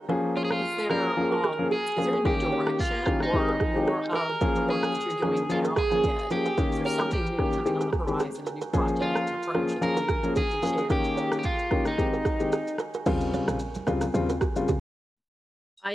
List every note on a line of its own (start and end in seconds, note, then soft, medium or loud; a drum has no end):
0.09 0.59 F3 medium
0.09 0.59 A#3 medium
0.09 0.59 C#4 medium
0.09 0.59 G#4 loud
0.09 0.17 A#4 medium
0.36 0.44 F4 loud
0.36 0.44 C#5 medium
0.45 0.51 G#4 medium
0.51 0.90 F4 medium
0.51 cross-stick loud
0.90 1.05 F3 medium
0.90 1.05 A#3 medium
0.90 1.06 C#4 medium
0.90 1.06 G#4 medium
0.90 0.98 A#4 medium
0.90 1.67 A#4 loud
0.90 cross-stick medium
1.17 1.32 F3 medium
1.17 1.32 A#3 medium
1.17 1.33 C#4 medium
1.17 1.33 G#4 loud
1.32 1.39 A#4 medium
1.44 1.52 G#4 medium
1.44 cross-stick medium
1.59 1.72 F3 medium
1.59 1.72 A#3 medium
1.59 1.72 C#4 medium
1.59 1.72 G#4 medium
1.71 1.79 G#4 medium
1.71 2.26 G#4 loud
1.97 2.13 F3 medium
1.97 2.13 A#3 medium
1.97 2.14 C#4 medium
1.97 2.14 G#4 medium
1.97 2.06 A#4 medium
2.13 2.20 A#4 medium
2.25 2.75 D#3 medium
2.25 2.75 A#3 medium
2.25 2.75 C#4 medium
2.25 2.75 G4 loud
2.25 2.81 G4 medium
2.25 2.33 A#4 medium
2.25 kick loud
2.53 2.60 C#5 medium
2.67 cross-stick loud
2.79 3.22 F4 medium
2.79 kick medium
3.06 3.21 D#3 medium
3.06 3.22 A#3 medium
3.06 3.22 C#4 medium
3.06 3.22 G4 medium
3.06 3.14 A#4 medium
3.06 kick medium
3.06 cross-stick medium
3.20 4.18 D#4 medium
3.20 cross-stick medium
3.33 3.48 D#3 medium
3.33 3.49 G#3 medium
3.33 3.49 C4 medium
3.33 3.49 G4 medium
3.33 kick medium
3.49 3.55 A#4 medium
3.60 3.68 G#4 medium
3.60 kick medium
3.60 cross-stick medium
3.75 3.88 D#3 medium
3.75 3.88 G#3 medium
3.75 3.88 C4 medium
3.75 3.88 G4 medium
3.88 3.95 G#4 medium
3.88 cross-stick medium
4.13 4.22 A#4 medium
4.13 4.70 A#4 loud
4.13 cross-stick medium
4.30 4.36 A#4 medium
4.41 4.91 F3 medium
4.41 4.91 A#3 medium
4.41 4.92 C#4 medium
4.41 4.92 G#4 loud
4.41 4.49 A#4 loud
4.41 kick loud
4.41 shaker medium
4.55 shaker medium
4.69 5.53 G#4 loud
4.69 4.76 C#5 medium
4.83 cross-stick loud
4.83 shaker medium
4.94 shaker medium
5.10 shaker soft
5.22 5.38 F3 medium
5.22 5.38 A#3 medium
5.22 5.38 C#4 medium
5.22 5.38 G#4 medium
5.22 5.30 A#4 medium
5.22 cross-stick medium
5.36 shaker medium
5.49 5.65 F3 medium
5.49 5.65 A#3 medium
5.49 5.65 C#4 medium
5.49 5.58 F4 medium
5.49 5.65 G#4 medium
5.49 shaker medium
5.65 5.73 A#4 medium
5.65 shaker medium
5.76 5.84 G#4 medium
5.76 6.31 G#4 medium
5.76 kick medium
5.76 cross-stick loud
5.76 shaker soft
5.91 6.04 F3 medium
5.91 6.04 A#3 medium
5.91 6.04 C#4 medium
5.91 6.04 G#4 medium
5.91 shaker soft
6.04 6.12 G#4 medium
6.04 kick medium
6.04 shaker medium
6.19 shaker soft
6.30 6.46 F3 medium
6.30 6.46 A#3 medium
6.30 6.46 C#4 medium
6.30 6.85 G4 medium
6.30 6.46 G#4 medium
6.30 6.39 A#4 medium
6.30 shaker medium
6.45 6.52 A#4 medium
6.45 shaker medium
6.57 7.08 D#3 medium
6.57 7.08 A#3 medium
6.57 7.08 C#4 medium
6.57 7.08 G4 loud
6.57 6.65 A#4 medium
6.57 kick loud
6.57 shaker medium
6.72 shaker soft
6.85 7.13 A#4 medium
6.85 6.93 C#5 medium
6.99 cross-stick loud
6.99 shaker medium
7.11 7.89 G4 medium
7.11 kick medium
7.11 shaker medium
7.26 shaker medium
7.38 7.54 D#3 medium
7.38 7.54 A#3 medium
7.38 7.54 C#4 medium
7.38 7.54 G4 medium
7.38 7.47 A#4 medium
7.38 kick loud
7.38 cross-stick medium
7.53 shaker medium
7.65 7.81 D#3 medium
7.65 7.81 G#3 medium
7.65 7.81 C4 medium
7.65 7.81 G4 medium
7.65 shaker medium
7.81 7.87 A#4 medium
7.81 shaker medium
7.93 8.01 G#4 medium
7.93 kick medium
7.93 cross-stick medium
7.93 shaker soft
8.07 8.20 D#3 medium
8.07 8.20 G#3 medium
8.07 8.20 C4 medium
8.07 8.20 G4 medium
8.07 shaker soft
8.20 8.28 G#4 medium
8.20 cross-stick medium
8.20 shaker medium
8.35 shaker soft
8.47 8.55 A#4 medium
8.47 shaker medium
8.62 8.68 A#4 medium
8.62 shaker medium
8.73 9.24 F3 medium
8.73 9.24 A#3 medium
8.73 9.24 C#4 medium
8.73 9.24 G#4 loud
8.73 8.82 A#4 loud
8.73 kick loud
8.73 shaker medium
8.88 shaker medium
9.01 9.85 F4 medium
9.01 9.09 C#5 medium
9.16 cross-stick loud
9.16 shaker medium
9.27 shaker medium
9.43 shaker soft
9.55 9.70 F3 medium
9.55 9.70 A#3 medium
9.55 9.70 C#4 medium
9.55 9.70 G#4 medium
9.55 9.63 A#4 medium
9.55 cross-stick medium
9.69 shaker medium
9.81 9.97 F3 medium
9.81 9.97 A#3 medium
9.81 9.97 C#4 medium
9.81 9.97 G#4 medium
9.81 10.33 A#4 loud
9.81 shaker medium
9.97 10.03 A#4 medium
9.97 shaker medium
10.09 10.17 G#4 medium
10.09 kick medium
10.09 cross-stick loud
10.09 shaker medium
10.23 10.36 F3 medium
10.23 10.36 A#3 medium
10.23 10.37 C#4 medium
10.23 10.37 G#4 medium
10.23 shaker soft
10.36 10.44 G#4 medium
10.36 10.87 G#4 medium
10.36 kick medium
10.36 shaker medium
10.51 shaker soft
10.62 10.78 F3 medium
10.62 10.78 A#3 medium
10.62 10.78 C#4 medium
10.62 10.78 G#4 medium
10.62 10.71 A#4 medium
10.62 shaker medium
10.78 10.84 A#4 medium
10.78 shaker medium
10.90 11.40 D#3 medium
10.90 11.40 A#3 medium
10.90 11.40 C#4 medium
10.90 11.40 G4 loud
10.90 11.38 G4 loud
10.90 10.98 A#4 loud
10.90 kick loud
10.90 shaker medium
11.04 shaker soft
11.17 11.25 C#5 medium
11.17 shaker soft
11.32 cross-stick loud
11.32 shaker medium
11.39 11.45 G4 medium
11.43 11.84 F4 medium
11.43 kick medium
11.43 shaker medium
11.59 shaker medium
11.71 11.86 D#3 medium
11.71 11.86 A#3 medium
11.71 11.87 C#4 medium
11.71 11.87 G4 medium
11.71 11.79 A#4 medium
11.71 kick medium
11.71 cross-stick medium
11.85 12.76 D#4 medium
11.85 cross-stick medium
11.85 shaker medium
11.98 12.13 D#3 medium
11.98 12.14 G#3 medium
11.98 12.14 C4 medium
11.98 12.14 G4 medium
11.98 kick medium
11.98 shaker medium
12.13 12.20 A#4 medium
12.13 shaker medium
12.25 12.33 G#4 medium
12.25 kick medium
12.25 cross-stick medium
12.25 shaker soft
12.40 12.53 D#3 medium
12.40 12.53 G#3 medium
12.40 12.53 C4 medium
12.40 12.53 G4 medium
12.40 shaker medium
12.52 12.60 G#4 medium
12.52 cross-stick medium
12.52 shaker medium
12.67 shaker soft
12.78 12.87 A#4 medium
12.78 cross-stick medium
12.78 shaker medium
12.94 13.01 A#4 medium
12.94 shaker medium
13.06 13.40 D#2 loud
13.06 13.56 C#3 medium
13.06 13.56 G3 medium
13.06 13.56 C4 medium
13.06 13.56 F4 loud
13.06 13.15 A#4 loud
13.06 kick loud
13.06 crash loud
13.06 low conga medium
13.06 shaker medium
13.20 shaker medium
13.33 13.41 C#5 medium
13.33 high conga medium
13.33 shaker medium
13.48 13.80 A#1 medium
13.48 cross-stick loud
13.48 shaker medium
13.59 shaker medium
13.75 high conga medium
13.75 shaker medium
13.87 14.09 C#2 medium
13.87 14.02 C#3 medium
13.87 14.03 G3 medium
13.87 14.03 C4 medium
13.87 14.03 F4 medium
13.87 13.95 A#4 medium
13.87 cross-stick medium
13.87 low conga medium
13.87 shaker medium
14.01 cross-stick medium
14.01 high conga medium
14.01 shaker loud
14.14 14.48 D#2 loud
14.14 14.30 C#3 medium
14.14 14.30 G3 medium
14.14 14.30 C4 medium
14.14 14.30 F4 loud
14.14 shaker medium
14.29 14.36 A#4 medium
14.29 shaker medium
14.41 14.49 G4 medium
14.41 kick medium
14.41 cross-stick loud
14.41 shaker medium
14.56 14.69 C#3 medium
14.56 14.69 G3 medium
14.56 14.69 C4 medium
14.56 14.69 F4 medium
14.56 high conga medium
14.56 shaker medium
14.68 14.77 G4 medium
14.68 kick medium
14.68 low conga medium
14.68 shaker medium